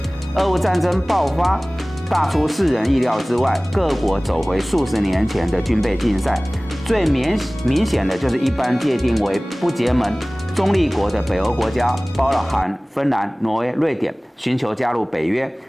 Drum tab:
HH |x-x-x-xxxxx-x-x-|x-x-x-xxxxx-x-x-|x-x-xxxxxxx-xxx-|x-x-x-xxxxx-x-x-|
SD |-r--o-------o---|-r--o--r----or--|-r-oo-------o---|-r--o--r----or--|
BD |o---------o-----|o---------o--o--|o---------o-----|o---------o--o--|

HH |x-x-x-xxxxx-x-x-|x-x-x-xxxxx-x-x-|x-x-xxxxxxx-x-x-|x-x-x-xxxxx-x-x-|
SD |-r--o-------o---|-r--o--r----or--|-r--o--r----o---|-r--o--r----or--|
BD |o---------o-----|o---------o--o--|o---------------|o---------o--o--|

HH |x-x-x-xxxxx-x-x-|
SD |-r--o-------o---|
BD |o---------o-----|